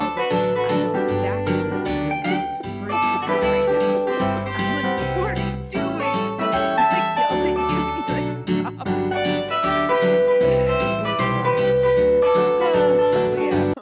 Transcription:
Already playing: upright bass D2, harp G4 C5 D5 E5, fiddle A4
0.17 fiddle F#4, harp B4
0.30 upright bass A1, steel-string acoustic guitar D3 F#3 A3 D4 F#4, fiddle D4, harp A4
0.56 fiddle F#4, harp B4
0.69 steel-string acoustic guitar D3 F#3 A3 D4 F#4, fiddle D4, harp A4
0.94 upright piano G3 B3 D4 F#4, fiddle D4, harp G4
1.08 upright bass G1, steel-string acoustic guitar D3 F#3 B3 D4 G4
1.46 steel-string acoustic guitar D3 F#3 B3 D4 G4, electric slide guitar A#4
1.71 upright piano G3 B3 D4 F#4
1.85 upright bass D2, steel-string acoustic guitar D3 F#3 B3 D4 G4, electric slide guitar D5
2.11 electric slide guitar G5
2.24 steel-string acoustic guitar D3 F#3 B3 D4 G4, electric slide guitar G5
2.63 upright bass G1, steel-string acoustic guitar G3 B3 E4 G4
2.89 fiddle A4, harp D5
3.02 steel-string acoustic guitar G3 B3 E4 G4
3.22 fiddle F#4, harp A4
3.27 upright piano G3 B3 D4 E4, fiddle G4, harp B4
3.41 upright bass D2, steel-string acoustic guitar G3 B3 E4 G4, fiddle E4, harp A4
3.67 fiddle D4, harp G4
3.80 steel-string acoustic guitar G3 B3 E4 G4
4.07 fiddle C4, harp G4
4.19 upright bass G1, steel-string acoustic guitar C3 G3 B3 E4 G4, upright piano G3 B3 C4 E4
4.46 fiddle G4, harp C5
4.58 steel-string acoustic guitar C3 G3 B3 E4 G4
4.83 upright piano G3 C4 F#5
4.97 upright bass C2, steel-string acoustic guitar C3 G3 B3 E4 G4
5.35 steel-string acoustic guitar C3 G3 B3 E4 G4
5.74 upright bass A1, steel-string acoustic guitar E3 G3 C#4 E4 A4, upright piano G3 A3 C#4 E4
6.00 fiddle A4, harp C#5
6.13 steel-string acoustic guitar E3 G3 C#4 E4 A4
6.38 upright piano G3 A3 C#4 E4, fiddle B4, harp E5
6.52 upright bass E2, steel-string acoustic guitar E3 G3 C#4 E4 A4, fiddle C#5, harp G5
6.77 fiddle E5, harp A5
6.90 steel-string acoustic guitar E3 G3 C#4 E4 A4
7.16 fiddle D5, harp A5
7.29 upright bass D2, steel-string acoustic guitar D3 F#3 A3 D4 F#4, upright piano F#3 A3 D4 F#4
7.56 fiddle A4, harp D5
7.68 steel-string acoustic guitar D3 F#3 A3 D4 F#4
8.07 upright bass B1, steel-string acoustic guitar D3 F#3 A3 D4 F#4
8.47 upright bass A1, steel-string acoustic guitar D3 F#3 A3 D4 F#4
8.85 upright bass G1, steel-string acoustic guitar D3 F#3 B3 D4 G4, upright piano G3 B3 D4 F#4
9.11 fiddle D5, harp F#5
9.24 steel-string acoustic guitar D3 F#3 B3 D4 G4
9.50 fiddle B4, harp E5
9.63 upright bass D2, steel-string acoustic guitar D3 F#3 B3 D4 G4, fiddle G4, harp D5
9.89 fiddle G4, harp B4
10.02 steel-string acoustic guitar D3 F#3 B3 D4 G4, upright piano G3 B3 D4 E4
10.27 fiddle G4, harp B4
10.40 upright bass C2, steel-string acoustic guitar C3 G3 B3 E4 G4, upright piano G3 C4 E4
10.66 fiddle C5, harp E5
10.80 upright bass A1, steel-string acoustic guitar C3 G3 B3 E4 G4
11.04 fiddle B4, harp D5
11.18 upright bass B1, steel-string acoustic guitar C3 G3 B3 E4 G4, fiddle G4, harp C5
11.44 fiddle G4, harp B4
11.57 upright bass C2, steel-string acoustic guitar C3 G3 B3 E4 G4
11.83 fiddle G4, harp B4
11.96 upright bass D2, steel-string acoustic guitar D3 F#3 A3 D4 F#4
12.21 fiddle A4, harp D5
12.34 steel-string acoustic guitar D3 F#3 A3 D4 F#4, upright piano F#3 A3 D4 F#4
12.60 fiddle F#4, harp B4
12.73 upright bass A1, steel-string acoustic guitar D3 F#3 A3 D4 F#4, fiddle D4, harp A4
12.98 fiddle D4, harp A4
13.12 steel-string acoustic guitar D3 F#3 A3 D4 F#4, upright piano F#3 A3 D4 F#4
13.37 fiddle D4, harp F#4
13.51 upright bass G1, steel-string acoustic guitar D3 F#3 B3 D4 G4, upright piano G3 B3 D4 F#4, fiddle D4, harp G4

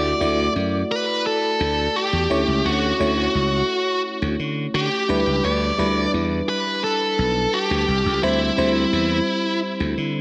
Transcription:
Already playing: slap bass D2, fm electric piano A3 E4 F#4 D5, lead electric guitar D5
0.20 slap bass D2, fm electric piano A3 E4 F#4 D5
0.56 slap bass F#2
0.92 lead electric guitar B4
1.26 lead electric guitar A4
1.60 slap bass D2
1.96 lead electric guitar G4
2.13 slap bass E2
2.30 slap bass D2, fm electric piano A3 C#4 E4 C#5
2.48 slap bass C#2
2.65 slap bass D2, lead electric guitar F#4
2.99 slap bass D2, fm electric piano A3 C#4 E4 C#5
3.35 slap bass C#2
4.22 slap bass D2
4.39 slap bass D3
4.74 slap bass D3, lead electric guitar G4
5.09 slap bass D2, fm electric piano G3 D4 E4 B4
5.26 slap bass C#2
5.44 slap bass D2, lead electric guitar D5
5.78 slap bass D2, fm electric piano G3 D4 E4 B4
6.14 slap bass E2
6.49 lead electric guitar B4
6.84 lead electric guitar A4
7.18 slap bass B1
7.54 lead electric guitar G4
7.71 slap bass D2
7.88 slap bass C2
8.06 slap bass C#2
8.23 slap bass D2, fm electric piano G3 C4 E4 C5, lead electric guitar E4
8.57 slap bass D2, fm electric piano G3 C4 E4 C5
8.93 slap bass E2
9.80 slap bass D2
9.97 slap bass D3

